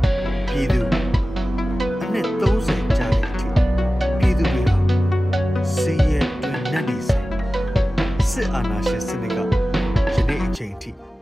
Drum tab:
CC |x---------------|----------------|----------------|----------------|
HH |x---x-x-x-x-x---|x---x-x-x-x-x---|x---x-x-x-x-x---|x---x-x-x-x-x---|
SD |--------o-------|--------o--r-r--|--------o-------|--------o--r-r--|
BD |o-----o---o-----|------o---o-o---|o-----o---o-----|------o---------|

CC |----------------|----------------|
HH |x---x-x-x-x-x---|x---x-x-x-x-x---|
SD |--------o-------|--------o--r-r--|
BD |o-----o---o-----|------o---o-o---|